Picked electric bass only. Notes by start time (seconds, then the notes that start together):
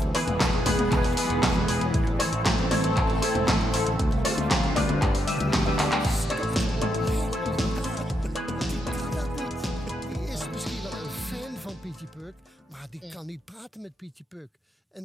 0.02 D2
0.28 E1
0.40 E1
0.53 E1
0.66 E1
0.79 E1
0.92 E1
1.05 E1
1.30 E1
1.43 E1
1.56 E1
1.69 E1
1.81 E1
1.94 A1
2.07 A1
2.33 A1
2.46 A2
2.59 A1
2.71 A1
2.84 A1
2.97 A1
3.10 A1
3.35 E1
3.48 A1
3.61 A1
3.74 A1
3.87 A1
4.00 D2
4.12 C2
4.38 D2
4.51 D2
4.64 D2
4.76 D2
4.89 D2
5.02 G1
5.15 G1
5.41 D2
5.53 D2
5.66 D2
5.79 D2
5.92 D2
6.05 A1
6.18 A1
6.43 A1
6.56 A2
6.69 A1
6.82 A1
6.95 A1
7.07 A1
7.20 A1
7.46 E1
7.59 A1
7.72 A1
7.84 A1
7.97 A1
8.10 E1
8.23 D2
8.48 E1
8.61 E1
8.74 E1
8.87 E1
9.00 E1
9.13 E1
9.51 E1
9.64 E1
9.77 E1
9.90 E1
10.02 E1
10.15 A1
10.28 A1
10.54 A1
10.66 A2
10.79 A1
10.92 A1
11.05 A1
11.18 A1
11.31 A1
11.56 E1
11.69 A1
11.82 A1
11.95 A1
12.07 A1
12.20 D2
12.33 C2
12.59 D2
12.71 D2
12.84 D2
12.97 D2
13.10 D2
13.23 A1
13.35 D2
13.61 D2
13.74 A1
13.87 D2
14.00 A1
14.13 D2